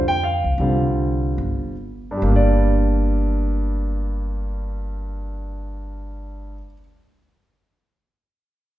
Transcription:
Already playing: upright bass F2
0.08 grand piano G5
0.24 grand piano F5
0.44 upright bass C#2
0.58 upright bass C2, grand piano D3 G3 C4 F4
1.38 upright bass G1
2.11 grand piano G2
2.17 grand piano G3
2.22 upright bass G1, grand piano A#3
2.30 grand piano D4
2.36 grand piano D5

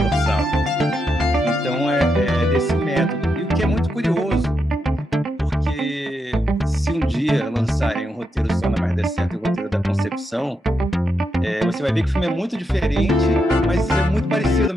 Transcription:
Already playing: analog polysynth G5
0.11 fm bass D2, string machine D3 C4 F4, analog polysynth F5
0.26 analog polysynth A5, muted clean electric guitar stroke
0.39 clean electric guitar D4, analog polysynth A5
0.53 fm bass D2, clean electric guitar C4
0.66 fm bass D3, analog polysynth F5, muted clean electric guitar stroke
0.80 fm bass D3, clean electric guitar A3, analog polysynth G5
0.93 clean electric guitar C4, analog polysynth A5
1.07 fm bass D2
1.20 fm bass D2, analog polysynth F5, muted clean electric guitar stroke
1.34 clean electric guitar D4, analog polysynth D5
1.47 clean electric guitar C4, analog polysynth F5
1.74 muted clean electric guitar stroke
2.01 fm bass E2, string machine G3 E4, clean electric guitar B3, analog polysynth D5
2.15 clean electric guitar G3, analog polysynth B4
2.28 fm bass E2, analog polysynth D5
2.42 analog polysynth B4, muted clean electric guitar stroke
2.55 clean electric guitar B3, analog polysynth G4
2.69 fm bass E2, clean electric guitar A3
2.82 fm bass E3, muted clean electric guitar stroke
2.96 fm bass E3, clean electric guitar G3
3.09 clean electric guitar B3
3.23 fm bass E2
3.36 muted clean electric guitar stroke
3.50 fm bass E2, clean electric guitar D4
3.63 fm bass D2, clean electric guitar B3
3.77 fm bass E2
3.90 muted clean electric guitar stroke
4.04 fm bass E3
4.17 clean electric guitar A3
4.31 fm bass A1, clean electric guitar B3
4.44 fm bass D2
4.59 muted clean electric guitar stroke
4.71 clean electric guitar D4
4.86 fm bass D2, clean electric guitar C4
4.98 fm bass D3, muted clean electric guitar stroke
5.12 fm bass D3, clean electric guitar A3
5.25 clean electric guitar C4
5.39 fm bass D2
5.52 fm bass D2, muted clean electric guitar stroke
5.67 clean electric guitar D4
5.79 clean electric guitar C4
6.06 muted clean electric guitar stroke
6.33 fm bass A1, clean electric guitar A3
6.48 clean electric guitar G3
6.60 fm bass D2
6.74 muted clean electric guitar stroke
6.87 clean electric guitar D4
7.02 fm bass D2, clean electric guitar C4
7.14 fm bass D3, muted clean electric guitar stroke
7.29 fm bass D3, clean electric guitar A3
7.41 clean electric guitar C4
7.56 fm bass A2
7.68 fm bass D2, muted clean electric guitar stroke
7.83 clean electric guitar D4
7.95 clean electric guitar C4
8.22 muted clean electric guitar stroke
8.37 fm bass D2
8.49 fm bass F2, clean electric guitar A3
8.64 fm bass C2, clean electric guitar G3
8.76 fm bass F2
8.91 muted clean electric guitar stroke
9.04 clean electric guitar D4
9.18 fm bass F2, clean electric guitar C4
9.31 fm bass F3, muted clean electric guitar stroke
9.45 fm bass F3, clean electric guitar A3
9.58 clean electric guitar C4
9.72 fm bass G2
9.85 fm bass G2, muted clean electric guitar stroke
9.99 clean electric guitar D4
10.12 clean electric guitar C4
10.39 muted clean electric guitar stroke
10.66 fm bass C2, clean electric guitar A3
10.80 clean electric guitar G3
10.93 fm bass F2
11.07 muted clean electric guitar stroke
11.20 clean electric guitar D4
11.34 fm bass F2, clean electric guitar C4
11.47 fm bass F3, muted clean electric guitar stroke
11.61 fm bass F3, clean electric guitar A3
11.74 clean electric guitar C4
11.88 fm bass A2
12.01 fm bass C2, muted clean electric guitar stroke
12.15 clean electric guitar D4
12.28 clean electric guitar C4
12.55 muted clean electric guitar stroke
12.70 fm bass C2
12.82 fm bass G1, clean electric guitar A3
12.96 fm bass A1, clean electric guitar G3
13.09 fm bass D2, string machine D3 F3 C4, analog polysynth C4 E4 F4 A4
13.23 muted clean electric guitar stroke
13.36 clean electric guitar D4
13.50 fm bass C2, clean electric guitar C4, horn section D4 F4 A4
13.63 fm bass A1, muted clean electric guitar stroke
13.77 clean electric guitar A3
13.90 fm bass D2, clean electric guitar C4, horn section D4 F4 A4
14.17 muted clean electric guitar stroke
14.31 clean electric guitar D4
14.44 fm bass C2, clean electric guitar C4, analog polysynth C4 E4 F4 A4

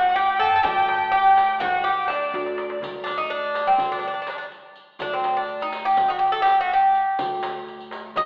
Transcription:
Already playing: upright bass D2, bouzouki F#4, violin section F#5, ney F#5
0.14 bouzouki G4, ney G5, violin section G5, riq, darbuka ka
0.39 bouzouki A4, violin section A5, riq, darbuka ka
0.56 bouzouki A4
0.63 upright bass D2, bouzouki G4, ney G5, violin section G5, riq, darbuka dum
0.89 ney A5, darbuka tek
1.07 ney A5
1.12 bouzouki G4, violin section G5, ney G5, riq, darbuka ka
1.26 riq
1.37 riq, darbuka tek
1.60 upright bass D2, bouzouki F#4, ney F#5, violin section F#5, riq, darbuka dum
1.84 bouzouki G4, violin section G5, ney G5, riq
2.08 bouzouki D4, ney D5, violin section D5, riq, darbuka tek
2.22 riq, darbuka ka
2.34 upright bass D2, riq, darbuka tek
2.46 darbuka ka
2.58 riq, darbuka tek
2.70 darbuka ka
2.82 upright bass D2, riq, darbuka dum
3.04 bouzouki D4, riq, darbuka tek
3.18 bouzouki D#4
3.30 bouzouki D4, riq, darbuka ka
3.43 riq
3.54 riq, darbuka tek
3.67 bouzouki C4
3.78 upright bass D2, riq, darbuka dum
3.92 bouzouki D4
3.99 bouzouki D4, riq
4.08 bouzouki D4
4.14 bouzouki D4
4.22 bouzouki D4
4.27 bouzouki D4, riq, darbuka tek
4.38 bouzouki D4
4.52 riq
4.76 riq, darbuka ka
4.99 upright bass D2, bouzouki D4, riq, darbuka dum
5.14 bouzouki C4
5.24 riq, darbuka tek
5.37 bouzouki D4
5.48 riq, darbuka ka
5.60 bouzouki D#4, riq
5.73 riq, darbuka tek
5.85 bouzouki G4
5.97 upright bass D2, riq, darbuka dum
6.08 bouzouki D#4 F#4
6.19 bouzouki G4, riq
6.32 bouzouki A4
6.42 bouzouki G4, riq
6.46 darbuka tek
6.61 bouzouki F#4
6.71 bouzouki G4, riq
6.95 riq, darbuka ka
7.19 upright bass D2, riq, darbuka dum
7.43 riq, darbuka tek
7.67 riq, darbuka ka
7.80 riq
7.91 riq, darbuka tek
8.16 upright bass D2, bouzouki D#5, riq, darbuka dum

